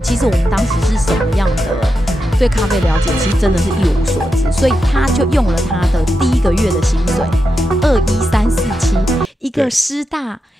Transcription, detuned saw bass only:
0, 0, Header, 1, 2, 480
1, 0, Start_track
1, 0, Key_signature, 1, "minor"
1, 0, Tempo, 500000
1, 1272, Time_signature, 4, 2, 24, 8
1, 8882, End_track
2, 0, Start_track
2, 0, Title_t, "Detuned saw bass"
2, 0, Program_c, 0, 39
2, 71, Note_on_c, 0, 35, 98
2, 146, Note_off_c, 0, 35, 0
2, 194, Note_on_c, 0, 33, 89
2, 266, Note_off_c, 0, 33, 0
2, 434, Note_on_c, 0, 33, 83
2, 506, Note_off_c, 0, 33, 0
2, 551, Note_on_c, 0, 33, 102
2, 626, Note_off_c, 0, 33, 0
2, 674, Note_on_c, 0, 33, 91
2, 745, Note_off_c, 0, 33, 0
2, 914, Note_on_c, 0, 33, 84
2, 986, Note_off_c, 0, 33, 0
2, 1032, Note_on_c, 0, 33, 99
2, 1106, Note_off_c, 0, 33, 0
2, 1155, Note_on_c, 0, 33, 95
2, 1226, Note_off_c, 0, 33, 0
2, 1395, Note_on_c, 0, 33, 90
2, 1466, Note_off_c, 0, 33, 0
2, 1512, Note_on_c, 0, 33, 99
2, 1587, Note_off_c, 0, 33, 0
2, 1636, Note_on_c, 0, 33, 91
2, 1706, Note_off_c, 0, 33, 0
2, 1876, Note_on_c, 0, 33, 87
2, 1947, Note_off_c, 0, 33, 0
2, 1993, Note_on_c, 0, 35, 97
2, 2067, Note_off_c, 0, 35, 0
2, 2116, Note_on_c, 0, 33, 86
2, 2186, Note_off_c, 0, 33, 0
2, 2356, Note_on_c, 0, 33, 81
2, 2426, Note_off_c, 0, 33, 0
2, 2473, Note_on_c, 0, 33, 96
2, 2547, Note_off_c, 0, 33, 0
2, 2596, Note_on_c, 0, 33, 92
2, 2666, Note_off_c, 0, 33, 0
2, 2836, Note_on_c, 0, 33, 84
2, 2906, Note_off_c, 0, 33, 0
2, 2952, Note_on_c, 0, 35, 97
2, 3027, Note_off_c, 0, 35, 0
2, 3076, Note_on_c, 0, 33, 90
2, 3147, Note_off_c, 0, 33, 0
2, 3316, Note_on_c, 0, 40, 88
2, 3386, Note_off_c, 0, 40, 0
2, 3433, Note_on_c, 0, 40, 103
2, 3507, Note_off_c, 0, 40, 0
2, 3556, Note_on_c, 0, 40, 92
2, 3626, Note_off_c, 0, 40, 0
2, 3796, Note_on_c, 0, 40, 87
2, 3866, Note_off_c, 0, 40, 0
2, 3912, Note_on_c, 0, 42, 98
2, 3987, Note_off_c, 0, 42, 0
2, 4036, Note_on_c, 0, 40, 90
2, 4106, Note_off_c, 0, 40, 0
2, 4276, Note_on_c, 0, 40, 84
2, 4346, Note_off_c, 0, 40, 0
2, 4392, Note_on_c, 0, 40, 96
2, 4467, Note_off_c, 0, 40, 0
2, 4516, Note_on_c, 0, 40, 94
2, 4586, Note_off_c, 0, 40, 0
2, 4756, Note_on_c, 0, 40, 85
2, 4826, Note_off_c, 0, 40, 0
2, 4874, Note_on_c, 0, 40, 95
2, 4948, Note_off_c, 0, 40, 0
2, 4996, Note_on_c, 0, 40, 90
2, 5067, Note_off_c, 0, 40, 0
2, 5236, Note_on_c, 0, 40, 88
2, 5307, Note_off_c, 0, 40, 0
2, 5352, Note_on_c, 0, 40, 101
2, 5427, Note_off_c, 0, 40, 0
2, 5476, Note_on_c, 0, 40, 89
2, 5547, Note_off_c, 0, 40, 0
2, 5716, Note_on_c, 0, 40, 90
2, 5786, Note_off_c, 0, 40, 0
2, 5833, Note_on_c, 0, 42, 96
2, 5907, Note_off_c, 0, 42, 0
2, 5956, Note_on_c, 0, 40, 93
2, 6026, Note_off_c, 0, 40, 0
2, 6196, Note_on_c, 0, 40, 82
2, 6266, Note_off_c, 0, 40, 0
2, 6312, Note_on_c, 0, 40, 98
2, 6387, Note_off_c, 0, 40, 0
2, 6436, Note_on_c, 0, 40, 90
2, 6506, Note_off_c, 0, 40, 0
2, 6676, Note_on_c, 0, 40, 83
2, 6746, Note_off_c, 0, 40, 0
2, 6792, Note_on_c, 0, 40, 100
2, 6867, Note_off_c, 0, 40, 0
2, 6916, Note_on_c, 0, 40, 93
2, 6986, Note_off_c, 0, 40, 0
2, 7156, Note_on_c, 0, 40, 90
2, 7226, Note_off_c, 0, 40, 0
2, 7273, Note_on_c, 0, 40, 95
2, 7347, Note_off_c, 0, 40, 0
2, 7396, Note_on_c, 0, 40, 94
2, 7466, Note_off_c, 0, 40, 0
2, 7636, Note_on_c, 0, 40, 87
2, 7706, Note_off_c, 0, 40, 0
2, 7752, Note_on_c, 0, 42, 99
2, 7827, Note_off_c, 0, 42, 0
2, 7875, Note_on_c, 0, 40, 86
2, 7946, Note_off_c, 0, 40, 0
2, 8115, Note_on_c, 0, 40, 86
2, 8186, Note_off_c, 0, 40, 0
2, 8233, Note_on_c, 0, 40, 103
2, 8307, Note_off_c, 0, 40, 0
2, 8356, Note_on_c, 0, 40, 93
2, 8426, Note_off_c, 0, 40, 0
2, 8596, Note_on_c, 0, 40, 82
2, 8666, Note_off_c, 0, 40, 0
2, 8713, Note_on_c, 0, 40, 99
2, 8787, Note_off_c, 0, 40, 0
2, 8837, Note_on_c, 0, 40, 93
2, 8882, Note_off_c, 0, 40, 0
2, 8882, End_track
0, 0, End_of_file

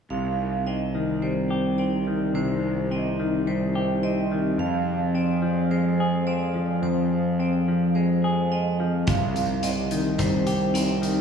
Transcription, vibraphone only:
0, 0, Header, 1, 2, 480
1, 0, Start_track
1, 0, Key_signature, -3, "minor"
1, 0, Tempo, 560224
1, 92, Time_signature, 4, 2, 24, 8
1, 9597, End_track
2, 0, Start_track
2, 0, Title_t, "Vibraphone"
2, 0, Program_c, 0, 11
2, 88, Note_on_c, 0, 77, 53
2, 570, Note_on_c, 0, 75, 47
2, 571, Note_off_c, 0, 77, 0
2, 1048, Note_on_c, 0, 72, 55
2, 1052, Note_off_c, 0, 75, 0
2, 1527, Note_on_c, 0, 74, 51
2, 1532, Note_off_c, 0, 72, 0
2, 2012, Note_off_c, 0, 74, 0
2, 2013, Note_on_c, 0, 72, 55
2, 2495, Note_off_c, 0, 72, 0
2, 2498, Note_on_c, 0, 75, 49
2, 2976, Note_on_c, 0, 72, 56
2, 2978, Note_off_c, 0, 75, 0
2, 3455, Note_on_c, 0, 75, 59
2, 3457, Note_off_c, 0, 72, 0
2, 3935, Note_on_c, 0, 77, 55
2, 3936, Note_off_c, 0, 75, 0
2, 4413, Note_on_c, 0, 74, 56
2, 4416, Note_off_c, 0, 77, 0
2, 4894, Note_on_c, 0, 72, 63
2, 4895, Note_off_c, 0, 74, 0
2, 5370, Note_on_c, 0, 74, 57
2, 5375, Note_off_c, 0, 72, 0
2, 5850, Note_on_c, 0, 72, 57
2, 5853, Note_off_c, 0, 74, 0
2, 6332, Note_off_c, 0, 72, 0
2, 6339, Note_on_c, 0, 74, 52
2, 6813, Note_on_c, 0, 72, 55
2, 6816, Note_off_c, 0, 74, 0
2, 7293, Note_off_c, 0, 72, 0
2, 7297, Note_on_c, 0, 75, 56
2, 7775, Note_off_c, 0, 75, 0
2, 7778, Note_on_c, 0, 77, 56
2, 8248, Note_on_c, 0, 75, 49
2, 8254, Note_off_c, 0, 77, 0
2, 8726, Note_on_c, 0, 72, 62
2, 8729, Note_off_c, 0, 75, 0
2, 9203, Note_on_c, 0, 74, 55
2, 9207, Note_off_c, 0, 72, 0
2, 9597, Note_off_c, 0, 74, 0
2, 9597, End_track
0, 0, End_of_file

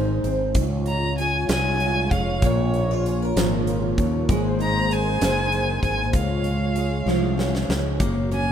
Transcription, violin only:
0, 0, Header, 1, 2, 480
1, 0, Start_track
1, 0, Key_signature, -5, "major"
1, 0, Tempo, 621118
1, 428, Time_signature, 6, 3, 24, 8
1, 6580, End_track
2, 0, Start_track
2, 0, Title_t, "Violin"
2, 0, Program_c, 0, 40
2, 674, Note_on_c, 0, 82, 87
2, 896, Note_off_c, 0, 82, 0
2, 912, Note_on_c, 0, 80, 87
2, 1135, Note_off_c, 0, 80, 0
2, 1154, Note_on_c, 0, 80, 97
2, 1634, Note_on_c, 0, 77, 83
2, 1645, Note_off_c, 0, 80, 0
2, 1888, Note_on_c, 0, 73, 77
2, 1899, Note_off_c, 0, 77, 0
2, 2422, Note_off_c, 0, 73, 0
2, 3573, Note_on_c, 0, 82, 94
2, 3804, Note_on_c, 0, 80, 99
2, 3816, Note_off_c, 0, 82, 0
2, 4509, Note_off_c, 0, 80, 0
2, 4514, Note_on_c, 0, 80, 82
2, 4731, Note_off_c, 0, 80, 0
2, 4765, Note_on_c, 0, 77, 86
2, 5924, Note_off_c, 0, 77, 0
2, 6452, Note_on_c, 0, 80, 88
2, 6580, Note_off_c, 0, 80, 0
2, 6580, End_track
0, 0, End_of_file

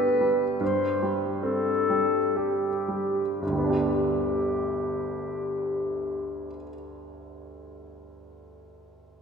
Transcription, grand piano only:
0, 0, Header, 1, 2, 480
1, 0, Start_track
1, 0, Key_signature, 1, "major"
1, 0, Tempo, 817439
1, 357, Time_signature, 3, 2, 24, 8
1, 845, Tempo, 928793
1, 1325, Tempo, 1050788
1, 1805, Tempo, 977199
1, 4651, End_track
2, 0, Start_track
2, 0, Title_t, "Grand piano"
2, 0, Program_c, 0, 0
2, 0, Control_c, 0, 64, 127
2, 0, Note_on_c, 0, 43, 40
2, 0, Note_on_c, 0, 55, 34
2, 0, Note_on_c, 0, 59, 37
2, 0, Note_on_c, 0, 67, 35
2, 122, Note_off_c, 0, 55, 0
2, 122, Note_on_c, 0, 55, 29
2, 259, Note_off_c, 0, 67, 0
2, 331, Note_off_c, 0, 43, 0
2, 355, Note_on_c, 0, 43, 38
2, 357, Note_off_c, 0, 55, 0
2, 370, Control_c, 0, 64, 0
2, 373, Note_off_c, 0, 59, 0
2, 485, Control_c, 0, 64, 127
2, 602, Note_on_c, 0, 55, 28
2, 841, Note_on_c, 0, 60, 32
2, 983, Note_off_c, 0, 55, 0
2, 1082, Note_on_c, 0, 55, 31
2, 1221, Note_off_c, 0, 60, 0
2, 1323, Note_on_c, 0, 67, 27
2, 1469, Note_off_c, 0, 55, 0
2, 1560, Note_on_c, 0, 55, 22
2, 1711, Note_off_c, 0, 67, 0
2, 1786, Note_off_c, 0, 43, 0
2, 1802, Note_off_c, 0, 55, 0
2, 1805, Note_on_c, 0, 31, 27
2, 1815, Control_c, 0, 64, 0
2, 1830, Note_on_c, 0, 38, 23
2, 1858, Note_on_c, 0, 55, 22
2, 1885, Note_on_c, 0, 59, 24
2, 1914, Note_on_c, 0, 62, 23
2, 1945, Control_c, 0, 64, 127
2, 1945, Note_on_c, 0, 67, 24
2, 3296, Note_off_c, 0, 31, 0
2, 3320, Note_off_c, 0, 38, 0
2, 3349, Note_off_c, 0, 55, 0
2, 3376, Note_off_c, 0, 59, 0
2, 3405, Note_off_c, 0, 62, 0
2, 3435, Note_off_c, 0, 67, 0
2, 4651, End_track
0, 0, End_of_file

